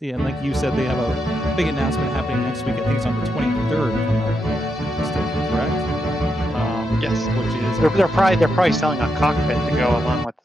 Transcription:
0.17 double bass section D2, cello section D3, viola section A3, violin section F#4 D5
0.54 double bass section D2, viola section D3, cello section D3
0.71 double bass section D2, cello section D3, viola section A3
0.89 double bass section D2, cello section D3, viola section F#3
1.07 double bass section D2, cello section D3, viola section D3
1.25 double bass section D2, cello section D3, viola section A3
1.42 double bass section D2, cello section D3, viola section F#3
1.60 double bass section D2, viola section D3, cello section D3
1.78 double bass section D2, cello section D3, viola section A3
1.96 double bass section D2, cello section D3, viola section F#3
2.13 double bass section D2, cello section D3, viola section D3
2.31 double bass section A1, cello section A2, viola section B3, violin section C#5
2.67 double bass section A1, cello section A2, viola section E3
2.85 double bass section A1, cello section A2, viola section B3
3.02 double bass section A1, cello section A2, viola section A3
3.20 double bass section A1, cello section A2, viola section E3
3.37 double bass section A1, cello section A2, viola section B3, violin section E4
3.56 double bass section A1, cello section A2, viola section A3
3.73 double bass section A1, cello section A2, viola section E3
3.90 double bass section A1, cello section A2, viola section B3
4.08 double bass section A1, cello section A2, viola section A3
4.26 double bass section A1, cello section A2, viola section E3
4.43 double bass section D2, cello section D3, viola section A3, violin section F#4 D5
4.79 double bass section D2, cello section D3, viola section D3
4.97 double bass section D2, cello section D3, viola section A3
5.14 double bass section D2, cello section D3, viola section F#3
5.33 double bass section D2, cello section D3, viola section D3
5.50 double bass section D2, cello section D3, viola section A3
5.67 double bass section D2, cello section D3, viola section F#3
5.86 double bass section D2, cello section D3, viola section D3
6.02 double bass section D2, cello section D3, viola section A3
6.20 double bass section D2, cello section D3, viola section F#3
6.38 double bass section D2, cello section D3, viola section D3
6.55 double bass section A1, cello section A2, viola section A3, violin section E4 C5
6.90 double bass section A1, cello section A2, viola section C3
7.07 double bass section A1, cello section A2, viola section A3
7.25 double bass section A1, cello section A2, viola section E3
7.43 double bass section A1, cello section A2, viola section C3
7.61 double bass section A1, cello section A2, viola section A3
7.78 double bass section A1, cello section A2, viola section E3
7.96 double bass section A1, cello section A2, viola section C3
8.14 double bass section A1, cello section A2, viola section A3
8.31 double bass section A1, cello section A2, viola section E3
8.48 double bass section A1, cello section A2, viola section C3
8.65 double bass section D2, cello section D3, viola section A3, violin section F#4 D5
9.00 double bass section D2, cello section D3, viola section D3
9.18 double bass section D2, cello section D3, viola section A3
9.36 double bass section D2, cello section D3, viola section F#3
9.53 double bass section D2, cello section D3, viola section D3
9.71 double bass section D2, cello section D3, viola section A3
9.89 double bass section D2, cello section D3, viola section F#3
10.06 double bass section D2, cello section D3, viola section D3

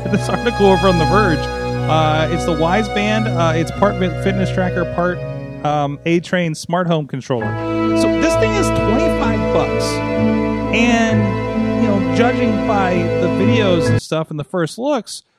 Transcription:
Already playing: grand piano E5 G#6
0.01 double bass section B1, cello section B2, ambient pad B4 C#5 D#6, violin section G#5
1.86 violin section F#5
3.70 double bass section B1, cello section B2, ambient pad B4 C#5 D#5, violin section F5
4.63 cello section B2, violin section D#5
5.10 cello section C#3
7.40 double bass section A1, cello section A2 E4, viola section A3, ambient pad A4 B4 E5, violin section B4 E5, grand piano G#5 G#6
7.86 cello section A3
8.33 cello section A2
8.79 cello section A2
9.25 cello section A2 D4
9.72 cello section A2
10.18 cello section A2
10.63 cello section A2 C4
11.09 double bass section A1, cello section A2, viola section A3, ambient pad A4 B4 E5, violin section B4 E5, grand piano A6
11.55 cello section A3
12.01 cello section A2
12.47 cello section A2
12.95 cello section A2
13.41 cello section A2
13.86 cello section A2, grand piano G#6

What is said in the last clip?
this article over on The Verge. Uh, it's the Wyze Band. Uh, it's part fitness tracker, part um, A Train smart home controller. So this thing is 25 bucks. And, you know, judging by the videos and stuff and the first looks,